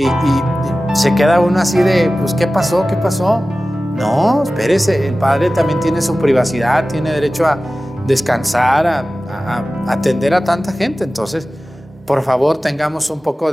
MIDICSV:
0, 0, Header, 1, 2, 480
1, 0, Start_track
1, 0, Key_signature, 0, "major"
1, 0, Tempo, 852273
1, 26, Time_signature, 3, 2, 24, 8
1, 1467, Tempo, 903614
1, 1947, Tempo, 967742
1, 2427, Tempo, 1081081
1, 2907, Tempo, 1162791
1, 3387, Tempo, 1237113
1, 3867, Tempo, 1339286
1, 5772, End_track
2, 0, Start_track
2, 0, Title_t, "Harp"
2, 0, Program_c, 0, 46
2, 0, Note_on_c, 0, 81, 79
2, 24, Note_on_c, 0, 40, 60
2, 26, Note_on_c, 0, 83, 89
2, 33, Note_on_c, 0, 76, 68
2, 37, Note_on_c, 0, 79, 70
2, 113, Note_off_c, 0, 81, 0
2, 145, Note_on_c, 0, 47, 48
2, 258, Note_on_c, 0, 52, 51
2, 381, Note_on_c, 0, 55, 46
2, 497, Note_on_c, 0, 62, 52
2, 500, Note_on_c, 0, 81, 84
2, 613, Note_off_c, 0, 55, 0
2, 620, Note_on_c, 0, 55, 47
2, 741, Note_off_c, 0, 62, 0
2, 747, Note_on_c, 0, 62, 49
2, 858, Note_off_c, 0, 55, 0
2, 865, Note_on_c, 0, 55, 48
2, 978, Note_off_c, 0, 47, 0
2, 978, Note_off_c, 0, 79, 0
2, 981, Note_off_c, 0, 76, 0
2, 984, Note_on_c, 0, 47, 46
2, 986, Note_on_c, 0, 79, 79
2, 988, Note_on_c, 0, 76, 56
2, 992, Note_on_c, 0, 74, 60
2, 1091, Note_off_c, 0, 52, 0
2, 1098, Note_on_c, 0, 52, 44
2, 1219, Note_off_c, 0, 47, 0
2, 1226, Note_on_c, 0, 47, 45
2, 1319, Note_off_c, 0, 81, 0
2, 1337, Note_off_c, 0, 52, 0
2, 1343, Note_on_c, 0, 52, 44
2, 1457, Note_off_c, 0, 76, 0
2, 1459, Note_on_c, 0, 38, 57
2, 1463, Note_on_c, 0, 76, 78
2, 1467, Note_on_c, 0, 69, 64
2, 1486, Note_off_c, 0, 40, 0
2, 1486, Note_off_c, 0, 52, 0
2, 1487, Note_off_c, 0, 83, 0
2, 1488, Note_off_c, 0, 47, 0
2, 1488, Note_off_c, 0, 55, 0
2, 1488, Note_off_c, 0, 79, 0
2, 1579, Note_on_c, 0, 45, 43
2, 1697, Note_on_c, 0, 54, 45
2, 1821, Note_on_c, 0, 57, 40
2, 1936, Note_off_c, 0, 62, 0
2, 1942, Note_on_c, 0, 62, 45
2, 2052, Note_off_c, 0, 57, 0
2, 2058, Note_on_c, 0, 57, 39
2, 2171, Note_off_c, 0, 62, 0
2, 2176, Note_on_c, 0, 62, 43
2, 2179, Note_on_c, 0, 72, 61
2, 2296, Note_off_c, 0, 57, 0
2, 2302, Note_on_c, 0, 57, 37
2, 2421, Note_on_c, 0, 70, 54
2, 2423, Note_on_c, 0, 37, 53
2, 2442, Note_off_c, 0, 38, 0
2, 2442, Note_off_c, 0, 45, 0
2, 2442, Note_off_c, 0, 54, 0
2, 2443, Note_off_c, 0, 76, 0
2, 2444, Note_off_c, 0, 62, 0
2, 2445, Note_off_c, 0, 57, 0
2, 2445, Note_off_c, 0, 69, 0
2, 2449, Note_off_c, 0, 74, 0
2, 2539, Note_on_c, 0, 44, 38
2, 2589, Note_off_c, 0, 72, 0
2, 2655, Note_on_c, 0, 53, 38
2, 2782, Note_on_c, 0, 59, 38
2, 2786, Note_on_c, 0, 71, 58
2, 2905, Note_off_c, 0, 71, 0
2, 2907, Note_on_c, 0, 36, 48
2, 2911, Note_on_c, 0, 71, 69
2, 2913, Note_on_c, 0, 64, 50
2, 2914, Note_on_c, 0, 67, 49
2, 2923, Note_off_c, 0, 53, 0
2, 2924, Note_off_c, 0, 44, 0
2, 2925, Note_off_c, 0, 37, 0
2, 3022, Note_on_c, 0, 43, 35
2, 3035, Note_off_c, 0, 70, 0
2, 3144, Note_on_c, 0, 52, 35
2, 3258, Note_off_c, 0, 59, 0
2, 3263, Note_on_c, 0, 59, 35
2, 3388, Note_off_c, 0, 64, 0
2, 3388, Note_off_c, 0, 67, 0
2, 3388, Note_on_c, 0, 62, 39
2, 3391, Note_on_c, 0, 64, 34
2, 3391, Note_on_c, 0, 72, 46
2, 3394, Note_on_c, 0, 67, 34
2, 3493, Note_off_c, 0, 59, 0
2, 3497, Note_on_c, 0, 59, 34
2, 3617, Note_off_c, 0, 62, 0
2, 3622, Note_on_c, 0, 62, 34
2, 3738, Note_off_c, 0, 59, 0
2, 3743, Note_on_c, 0, 59, 34
2, 3865, Note_off_c, 0, 43, 0
2, 3870, Note_on_c, 0, 43, 36
2, 3978, Note_off_c, 0, 52, 0
2, 3982, Note_on_c, 0, 52, 35
2, 4098, Note_off_c, 0, 43, 0
2, 4102, Note_on_c, 0, 43, 36
2, 4216, Note_off_c, 0, 52, 0
2, 4221, Note_on_c, 0, 52, 35
2, 4339, Note_off_c, 0, 36, 0
2, 4344, Note_on_c, 0, 36, 45
2, 4361, Note_off_c, 0, 52, 0
2, 4363, Note_off_c, 0, 43, 0
2, 4363, Note_off_c, 0, 62, 0
2, 4374, Note_on_c, 0, 43, 39
2, 4408, Note_off_c, 0, 71, 0
2, 4408, Note_on_c, 0, 52, 38
2, 4440, Note_on_c, 0, 55, 41
2, 4470, Note_off_c, 0, 59, 0
2, 4474, Note_on_c, 0, 59, 39
2, 4502, Note_off_c, 0, 64, 0
2, 4506, Note_on_c, 0, 64, 38
2, 4825, Note_off_c, 0, 72, 0
2, 4828, Note_off_c, 0, 67, 0
2, 5747, Note_off_c, 0, 36, 0
2, 5772, Note_off_c, 0, 43, 0
2, 5772, Note_off_c, 0, 52, 0
2, 5772, Note_off_c, 0, 55, 0
2, 5772, Note_off_c, 0, 59, 0
2, 5772, Note_off_c, 0, 64, 0
2, 5772, End_track
0, 0, End_of_file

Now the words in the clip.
y se queda uno así de, pues, ¿qué pasó? ¿Qué pasó? No, espérese, el padre también tiene su privacidad, tiene derecho a descansar, a, atender a tanta gente. Entonces, por favor, tengamos un poco